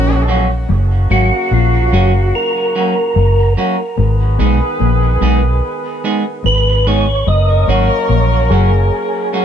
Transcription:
0.00 0.65 A#1 medium
0.00 0.11 A#2 medium
0.00 0.46 D#3 medium
0.00 0.46 F#3 loud
0.00 0.24 C#4 medium
0.00 0.46 C#4 medium
0.00 0.46 F#4 loud
0.28 0.46 F#3 medium
0.28 0.47 A#3 medium
0.28 0.47 C#4 medium
0.28 0.47 F#4 medium
0.68 1.08 F#1 loud
0.68 0.93 F#2 medium
0.68 3.52 C#3 medium
0.68 3.52 F#3 medium
0.68 3.52 A#3 medium
0.68 3.52 F#4 medium
1.10 1.30 G#1 medium
1.10 1.23 G#2 medium
1.10 1.29 F#3 medium
1.10 1.29 A#3 medium
1.10 1.29 C#4 medium
1.10 1.29 F#4 medium
1.10 1.53 F#4 medium
1.51 1.90 A#1 medium
1.51 1.76 A#2 medium
1.51 1.95 F4 medium
1.92 2.31 F#1 medium
1.92 2.18 F#2 medium
1.92 2.11 F#3 medium
1.92 2.11 A#3 loud
1.92 2.11 C#4 loud
1.92 2.11 F#4 medium
1.92 2.35 F#4 medium
2.35 3.54 A#4 medium
2.75 2.93 F#3 medium
2.75 2.94 A#3 medium
2.75 2.94 C#4 medium
2.75 2.94 F#4 medium
3.16 3.54 F#1 medium
3.16 3.40 F#2 medium
3.57 3.76 F#3 medium
3.57 3.76 A#3 medium
3.57 3.76 C#4 loud
3.57 3.76 F#4 loud
3.97 4.37 G#1 loud
3.97 4.22 G#2 medium
3.97 6.82 D#3 medium
3.97 6.82 B3 medium
3.97 6.82 G#4 loud
3.97 6.82 B4 medium
4.39 4.59 B1 medium
4.39 4.52 B2 medium
4.39 4.58 G#3 medium
4.39 4.58 B3 medium
4.39 4.58 D#4 medium
4.39 4.58 G#4 medium
4.80 5.19 A#1 medium
4.80 5.05 A#2 medium
5.21 5.60 B1 medium
5.21 5.46 B2 medium
5.21 5.40 G#3 medium
5.21 5.40 B3 medium
5.21 5.40 D#4 medium
5.21 5.40 G#4 loud
6.04 6.22 G#3 medium
6.04 6.22 B3 medium
6.04 6.23 D#4 loud
6.04 6.23 G#4 loud
6.44 7.23 G#1 medium
6.44 6.69 G#2 medium
6.44 6.88 B4 medium
6.86 7.05 G#3 medium
6.86 7.05 B3 medium
6.86 7.05 D#4 medium
6.86 7.05 G#4 medium
6.86 7.29 C#5 loud
7.26 7.66 F#1 loud
7.26 7.52 F#2 medium
7.26 9.44 F#3 medium
7.26 9.44 A#3 medium
7.26 9.44 C#4 medium
7.26 9.44 A#4 loud
7.26 7.70 D#5 loud
7.68 7.88 G#1 loud
7.68 7.81 G#2 medium
7.68 7.87 F#3 medium
7.68 7.87 A#3 medium
7.68 7.87 C#4 medium
7.68 7.87 F#4 loud
7.68 8.53 C#5 loud
8.09 8.48 A#1 medium
8.09 8.34 A#2 medium
8.50 8.89 F#1 medium
8.50 8.75 F#2 medium
8.50 8.69 F#3 medium
8.50 8.69 A#3 medium
8.50 8.70 C#4 medium
8.50 8.70 F#4 medium
8.50 9.44 G#4 medium
9.33 9.44 F#3 medium
9.33 9.44 A#3 medium
9.33 9.44 C#4 medium
9.33 9.44 F#4 medium

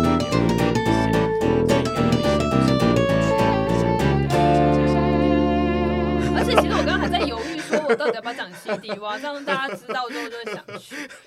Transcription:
0.00 0.20 E2 medium
0.00 0.13 E3 medium
0.00 0.13 G3 medium
0.00 0.17 E5 medium
0.04 0.14 A#3 medium
0.04 0.14 D4 medium
0.04 0.14 E4 loud
0.04 0.14 G4 medium
0.04 0.14 A#4 medium
0.20 0.32 D5 medium
0.31 0.75 A#1 medium
0.31 0.49 E3 medium
0.31 0.49 G3 soft
0.31 0.50 A#3 medium
0.31 0.49 D4 medium
0.31 0.50 E4 medium
0.31 0.50 G4 medium
0.31 0.50 A#4 medium
0.31 0.37 C5 medium
0.49 0.75 A#4 medium
0.58 0.69 E3 medium
0.58 0.69 G3 medium
0.58 0.68 A#3 medium
0.58 0.69 D4 medium
0.58 0.69 E4 medium
0.58 0.69 G4 medium
0.58 0.69 A#4 loud
0.75 1.53 A4 medium
0.86 1.30 A1 medium
0.86 1.05 E3 medium
0.86 1.05 G3 medium
0.86 1.05 C#4 medium
0.86 1.05 E4 medium
0.86 1.05 A4 medium
1.13 1.23 E3 medium
1.13 1.24 G3 medium
1.13 1.24 C#4 medium
1.13 1.24 E4 medium
1.13 1.24 A4 medium
1.41 1.85 E1 medium
1.41 1.59 E3 soft
1.41 1.60 G3 medium
1.41 1.60 C#4 medium
1.41 1.60 E4 medium
1.41 1.60 A4 medium
1.68 1.78 E3 medium
1.68 1.79 G3 medium
1.68 1.79 C#4 medium
1.68 1.79 E4 medium
1.68 1.79 A4 loud
1.68 1.76 C#5 medium
1.85 2.12 E5 medium
1.96 2.18 E1 medium
1.96 2.14 E3 medium
1.96 2.14 G3 medium
1.96 2.14 A#3 medium
1.96 2.15 D4 medium
1.96 2.15 E4 medium
1.96 2.15 G4 medium
1.96 2.15 A#4 medium
2.12 2.38 D5 medium
2.24 2.48 D2 medium
2.24 2.34 E3 medium
2.24 2.34 G3 medium
2.24 2.34 A#3 medium
2.24 2.34 D4 medium
2.24 2.34 E4 medium
2.24 2.34 G4 medium
2.24 2.34 A#4 loud
2.40 2.67 E5 medium
2.51 2.76 C2 medium
2.51 2.70 E3 medium
2.51 2.71 G3 soft
2.51 2.70 A#3 medium
2.51 2.70 D4 medium
2.51 2.71 E4 medium
2.51 2.70 G4 medium
2.51 2.71 A#4 medium
2.68 2.94 D5 medium
2.80 3.04 A#1 medium
2.80 2.91 E3 medium
2.80 2.91 G3 medium
2.80 2.90 A#3 medium
2.80 2.91 D4 medium
2.80 2.91 E4 medium
2.80 2.90 G4 medium
2.80 2.91 A#4 medium
2.96 3.95 C#5 medium
3.08 3.32 A1 medium
3.08 3.28 E3 medium
3.08 3.28 G3 medium
3.08 3.28 C#4 medium
3.08 3.28 E4 medium
3.08 3.28 A4 medium
3.25 3.32 C#5 medium
3.30 3.55 A4 medium
3.37 3.63 A1 medium
3.37 3.49 E3 medium
3.37 3.49 G3 medium
3.37 3.49 C#4 medium
3.37 3.49 E4 medium
3.37 3.49 A4 medium
3.53 3.68 G4 medium
3.67 3.93 A#1 medium
3.67 3.88 E3 medium
3.67 3.88 G3 medium
3.67 3.89 C#4 medium
3.67 3.89 E4 soft
3.67 3.84 A4 medium
3.67 3.89 A4 medium
3.85 4.01 A4 medium
3.98 4.25 C#2 medium
3.98 4.11 E3 medium
3.98 4.11 G3 medium
3.98 4.11 C#4 medium
3.98 4.11 E4 medium
3.98 4.31 G4 medium
3.98 4.11 A4 medium
4.30 7.44 D2 medium
4.30 7.80 D3 medium
4.30 7.81 F3 medium
4.30 7.82 C4 medium
4.30 7.83 D4 medium
4.30 7.45 F4 medium
4.30 7.84 A4 medium
4.30 7.44 F5 medium

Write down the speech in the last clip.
也会很明显。对，所以应该有一些就是你去了很想，然后但是不想介绍的店嘛。有啊而且其实我刚刚还在犹豫说我到底要不要讲 cd 哇让大家知道之后就会想去。